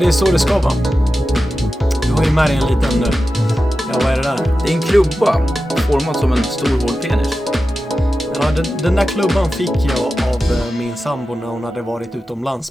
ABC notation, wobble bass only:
X:1
M:4/4
L:1/16
Q:"Swing 16ths" 1/4=136
K:E
V:1 name="Wobble bass" clef=bass
z2 B,,,3 B,,,3 B,,,3 B,,,3 A,,, z | z2 A,,,3 A,,,3 A,,,3 A,,, z2 A,, z | z16 | z16 |
z16 | z12 z2 E,,,2 | z16 |]